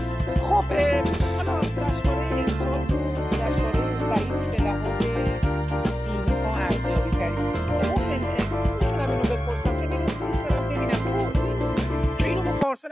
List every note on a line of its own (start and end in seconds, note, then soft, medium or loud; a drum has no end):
0.00 0.29 A#1 medium
0.00 1.18 F3 medium
0.00 1.18 C4 medium
0.00 1.18 E4 medium
0.00 1.18 A4 medium
0.00 1.19 C5 medium
0.00 1.18 E5 medium
0.00 1.19 A5 medium
0.00 1.19 C6 medium
0.19 kick medium
0.19 closed hi-hat medium
0.27 0.51 C4 medium
0.27 0.51 E4 medium
0.27 0.52 F4 medium
0.27 0.52 C5 medium
0.36 0.72 C2 medium
0.36 kick loud
0.36 closed hi-hat medium
0.61 closed hi-hat medium
0.70 0.79 C4 medium
0.70 0.80 E4 medium
0.70 0.80 F4 medium
0.70 0.80 G4 medium
0.78 1.00 D#1 medium
0.78 snare medium
0.91 1.10 C4 medium
0.91 1.10 E4 medium
0.91 1.10 F4 medium
0.91 1.10 A4 medium
1.03 1.17 E1 medium
1.03 snare medium
1.12 snare medium
1.20 1.56 F1 medium
1.20 2.86 F3 medium
1.20 2.86 C4 medium
1.20 1.35 C4 medium
1.20 1.35 E4 medium
1.20 2.87 F4 medium
1.20 1.35 F4 medium
1.20 1.27 G4 medium
1.20 1.35 A4 medium
1.20 2.88 E5 medium
1.20 2.86 E5 medium
1.20 2.88 A5 medium
1.20 4.55 C6 medium
1.20 kick medium
1.20 crash medium
1.26 2.89 A4 medium
1.46 1.60 C4 medium
1.46 1.60 E4 medium
1.46 1.60 F4 medium
1.46 1.61 A4 medium
1.46 closed hi-hat medium
1.62 1.98 A1 medium
1.62 snare loud
1.62 closed hi-hat medium
1.76 1.94 C4 medium
1.76 1.95 E4 medium
1.76 1.95 F4 medium
1.76 1.95 C5 medium
1.88 kick medium
1.88 closed hi-hat medium
2.04 2.41 C2 medium
2.04 2.20 C4 medium
2.04 2.30 E4 medium
2.04 2.20 E4 medium
2.04 2.20 F4 medium
2.04 2.20 A4 medium
2.04 2.29 C5 medium
2.04 kick loud
2.04 closed hi-hat medium
2.30 2.44 C4 medium
2.30 2.47 C4 medium
2.30 2.44 E4 medium
2.30 2.45 F4 medium
2.30 2.47 A4 medium
2.30 2.45 C5 medium
2.30 closed hi-hat medium
2.47 2.83 C#2 medium
2.47 2.88 A3 medium
2.47 2.88 F4 medium
2.47 snare loud
2.47 closed hi-hat medium
2.60 2.78 C4 medium
2.60 2.78 E4 medium
2.60 2.79 F4 medium
2.60 2.79 G4 medium
2.73 closed hi-hat medium
2.88 3.25 D2 medium
2.88 3.54 D3 medium
2.88 4.56 F#3 medium
2.88 4.55 D4 medium
2.88 3.04 D4 medium
2.88 4.55 D#4 medium
2.88 3.04 D#4 medium
2.88 3.04 F#4 medium
2.88 4.55 C5 medium
2.88 3.05 C5 medium
2.88 7.92 D5 medium
2.88 4.56 D#5 medium
2.88 4.57 F#5 medium
2.88 kick loud
2.88 closed hi-hat medium
3.15 3.29 D4 medium
3.15 3.29 D#4 medium
3.15 3.29 F#4 medium
3.15 3.30 A4 medium
3.15 closed hi-hat medium
3.31 3.67 C2 medium
3.31 3.58 F#4 medium
3.31 3.57 D5 medium
3.31 snare loud
3.31 closed hi-hat medium
3.44 3.63 D4 medium
3.44 3.63 D#4 medium
3.44 3.63 F#4 medium
3.44 3.64 C5 medium
3.57 3.74 D#4 medium
3.57 3.73 C5 medium
3.57 kick medium
3.57 closed hi-hat medium
3.73 4.10 A1 medium
3.73 4.39 C4 medium
3.73 3.88 D4 medium
3.73 3.88 D#4 medium
3.73 3.88 F#4 medium
3.73 4.39 A4 medium
3.73 3.89 D5 medium
3.73 kick medium
3.73 closed hi-hat medium
3.99 4.13 D4 medium
3.99 4.13 D#4 medium
3.99 4.14 F#4 medium
3.99 4.14 A4 medium
3.99 closed hi-hat medium
4.16 4.52 F#1 medium
4.16 snare loud
4.16 closed hi-hat medium
4.29 4.48 D4 medium
4.29 4.48 D#4 medium
4.29 4.48 F#4 medium
4.29 4.48 C5 medium
4.42 closed hi-hat medium
4.51 snare soft
4.58 4.94 G1 medium
4.58 5.23 G2 medium
4.58 6.25 G3 medium
4.58 4.73 D4 medium
4.58 6.25 D4 medium
4.58 6.24 F4 medium
4.58 4.73 F4 medium
4.58 4.73 G4 medium
4.58 6.24 A#4 medium
4.58 4.74 A#4 medium
4.58 6.27 G5 medium
4.58 7.94 A#5 medium
4.58 kick loud
4.58 closed hi-hat medium
4.84 4.98 D4 medium
4.84 4.98 F4 medium
4.84 4.98 G4 medium
4.84 4.98 A#4 medium
4.84 closed hi-hat medium
5.00 5.36 A#1 medium
5.00 snare loud
5.00 closed hi-hat medium
5.15 5.33 D4 medium
5.15 5.33 F4 medium
5.15 5.33 G4 medium
5.15 5.33 C5 medium
5.25 kick medium
5.25 closed hi-hat medium
5.43 5.79 D2 medium
5.43 5.58 D4 medium
5.43 5.58 F4 medium
5.43 5.58 G4 medium
5.43 5.58 A#4 medium
5.43 kick loud
5.43 closed hi-hat medium
5.68 5.83 D4 medium
5.68 5.83 F4 medium
5.68 5.84 G4 medium
5.68 5.84 A#4 medium
5.68 closed hi-hat medium
5.85 6.21 B1 medium
5.85 6.11 A#4 medium
5.85 6.11 D5 medium
5.85 snare loud
5.85 closed hi-hat medium
6.11 6.53 G4 medium
6.11 6.27 A#4 medium
6.11 closed hi-hat medium
6.28 6.64 C2 medium
6.28 6.92 C3 medium
6.28 7.94 A#3 medium
6.28 6.42 D4 medium
6.28 7.94 D4 medium
6.28 6.42 F4 medium
6.28 7.94 F4 medium
6.28 6.43 A#4 medium
6.28 6.43 C5 medium
6.28 7.94 C5 medium
6.28 8.79 C6 medium
6.28 kick loud
6.28 closed hi-hat medium
6.54 6.68 D4 medium
6.54 6.68 F4 medium
6.54 6.68 A#4 medium
6.54 6.68 D5 medium
6.54 closed hi-hat medium
6.69 7.14 A#1 medium
6.69 snare medium
6.69 closed hi-hat medium
6.84 7.02 D4 medium
6.84 7.02 F4 medium
6.84 7.02 A#4 medium
6.84 7.02 C5 medium
6.96 kick medium
6.96 closed hi-hat medium
7.12 7.48 G1 medium
7.12 7.27 D4 medium
7.12 7.27 F4 medium
7.12 7.28 A#4 medium
7.12 7.28 D5 medium
7.12 kick loud
7.12 closed hi-hat medium
7.37 7.53 D4 medium
7.37 7.52 D4 medium
7.37 7.52 F4 medium
7.37 7.53 A#4 medium
7.37 7.53 D5 medium
7.37 closed hi-hat medium
7.54 7.90 E1 medium
7.54 7.80 E4 medium
7.54 7.79 C5 medium
7.54 snare soft
7.68 7.87 D4 medium
7.68 7.87 F4 medium
7.68 7.87 A#4 medium
7.68 7.87 D5 medium
7.68 mid tom medium
7.80 8.21 A#3 medium
7.80 8.21 G4 medium
7.80 snare medium
7.96 8.33 F1 medium
7.96 8.81 A3 medium
7.96 8.11 E4 medium
7.96 8.81 E4 medium
7.96 8.11 F4 medium
7.96 8.81 F4 medium
7.96 8.11 A4 medium
7.96 8.04 A#4 medium
7.96 8.12 C5 medium
7.96 8.81 E5 medium
7.96 9.65 A5 medium
7.96 kick loud
7.96 tambourine medium
7.96 crash medium
8.04 8.82 C5 medium
8.22 8.36 E4 medium
8.22 8.36 F4 medium
8.22 8.36 A4 medium
8.22 8.36 D5 medium
8.22 closed hi-hat medium
8.22 tambourine medium
8.38 8.75 G1 medium
8.38 snare loud
8.38 clap medium
8.38 closed hi-hat medium
8.38 tambourine medium
8.51 8.70 E4 medium
8.51 8.70 F4 medium
8.51 8.71 A4 medium
8.51 8.71 D5 medium
8.64 kick medium
8.64 closed hi-hat medium
8.64 tambourine soft
8.80 9.17 A1 medium
8.80 9.45 A2 medium
8.80 9.65 A3 medium
8.80 8.95 F4 medium
8.80 9.64 F4 medium
8.80 8.95 G4 medium
8.80 9.65 G4 medium
8.80 8.96 A4 medium
8.80 8.89 C5 medium
8.80 8.96 C#5 medium
8.80 11.33 G5 medium
8.80 9.66 C#6 medium
8.80 kick loud
8.80 closed hi-hat medium
8.80 tambourine medium
8.88 9.67 C#5 medium
9.07 9.21 F4 medium
9.07 9.21 G4 medium
9.07 9.21 A4 medium
9.07 9.21 C#5 medium
9.07 closed hi-hat medium
9.07 tambourine soft
9.23 9.59 C#2 medium
9.23 9.48 C#5 medium
9.23 9.49 F5 medium
9.23 snare loud
9.23 clap medium
9.23 closed hi-hat medium
9.23 tambourine medium
9.50 9.90 A4 medium
9.50 9.90 C#5 medium
9.50 closed hi-hat medium
9.50 tambourine soft
9.64 10.08 D2 medium
9.64 10.30 D3 medium
9.64 11.32 G3 medium
9.64 9.80 E4 medium
9.64 11.31 E4 medium
9.64 9.80 F4 medium
9.64 11.31 F4 medium
9.64 9.80 G4 medium
9.64 9.80 C5 medium
9.64 11.31 C5 medium
9.64 12.63 E5 medium
9.64 12.63 C6 medium
9.64 kick medium
9.64 closed hi-hat medium
9.64 tambourine medium
9.90 10.05 E4 medium
9.90 10.05 F4 medium
9.90 10.05 G4 medium
9.90 10.05 C5 medium
9.90 closed hi-hat medium
9.90 tambourine medium
10.07 10.44 A1 medium
10.07 snare loud
10.07 clap medium
10.07 closed hi-hat medium
10.07 tambourine medium
10.20 10.39 E4 medium
10.20 10.39 F4 medium
10.20 10.40 G4 medium
10.20 10.40 A4 medium
10.33 10.48 G4 medium
10.33 kick medium
10.33 closed hi-hat medium
10.33 tambourine soft
10.49 10.86 A1 medium
10.49 10.74 E4 medium
10.49 10.65 E4 medium
10.49 10.65 F4 medium
10.49 10.65 G4 medium
10.49 10.75 C5 medium
10.49 10.65 C5 medium
10.49 kick loud
10.49 closed hi-hat medium
10.49 tambourine medium
10.75 11.32 C4 medium
10.75 10.90 E4 medium
10.75 10.90 F4 medium
10.75 10.90 G4 medium
10.75 11.31 A4 medium
10.75 10.90 D5 medium
10.75 closed hi-hat medium
10.75 tambourine soft
10.92 11.29 A1 medium
10.92 snare loud
10.92 clap medium
10.92 closed hi-hat medium
10.92 tambourine medium
11.05 11.24 E4 medium
11.05 11.24 F4 medium
11.05 11.25 G4 medium
11.05 11.24 C5 medium
11.18 snare soft
11.18 closed hi-hat medium
11.18 tambourine soft
11.34 11.71 A#1 loud
11.34 11.99 A#2 medium
11.34 12.63 A3 medium
11.34 11.49 D4 medium
11.34 12.63 D4 medium
11.34 11.49 E4 medium
11.34 12.63 E4 medium
11.34 11.49 A4 medium
11.34 11.50 C5 medium
11.34 12.63 C5 medium
11.34 12.63 D5 medium
11.34 12.63 A5 medium
11.34 kick loud
11.34 closed hi-hat medium
11.34 tambourine medium
11.60 11.74 D4 medium
11.60 11.74 E4 medium
11.60 11.75 A4 medium
11.60 11.75 C5 medium
11.60 closed hi-hat medium
11.60 tambourine medium
11.77 12.13 C2 medium
11.77 snare loud
11.77 clap medium
11.77 closed hi-hat medium
11.77 tambourine medium
11.90 12.08 D4 medium
11.90 12.09 E4 medium
11.90 12.09 A4 medium
11.90 12.09 D5 medium
12.03 kick medium
12.03 closed hi-hat medium
12.03 tambourine soft
12.19 12.56 A1 medium
12.19 12.34 D4 medium
12.19 12.34 E4 medium
12.19 12.34 A4 medium
12.19 12.35 C5 medium
12.19 kick loud
12.19 closed hi-hat medium
12.19 tambourine medium
12.45 12.59 D4 medium
12.45 12.59 E4 medium
12.45 12.59 A4 medium
12.45 12.59 C5 medium
12.45 closed hi-hat medium
12.45 tambourine medium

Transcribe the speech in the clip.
خب حالا جشنواره امسال رو جشنواره ضعیفی به لحاظ فیلم ها ارزیابی کردی. محسن می‌تونم اینو بپرسم چون اینو دوست دارم ببینم. تو این چون اینو ما پارسال